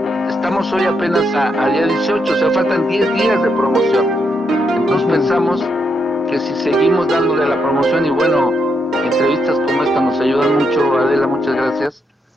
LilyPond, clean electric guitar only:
\new Staff \with { instrumentName = "Clean electric guitar" } { \time 4/4 \key f \minor \tempo 4 = 81 <aes, c' ees'>2 <aes, c' ees'>4. <g c' ees'>8 | <c g bes ees'>4 <c g bes ees'>4 <c g bes ees'>4. <f c' ees' aes'>8~ | <f c' ees' aes'>4 <f c' ees'>4 <f c' ees' aes'>2 | <f c' ees' aes'>4 <f c' ees'>4 <f c' ees' aes'>4. <c' ees' aes'>8 | }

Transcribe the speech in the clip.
estamos hoy apenas a, día 18, o sea, faltan 10 días de promoción. Entonces pensamos que si seguimos dándole la promoción y bueno, entrevistas como esta nos ayudan mucho, Adela, muchas gracias,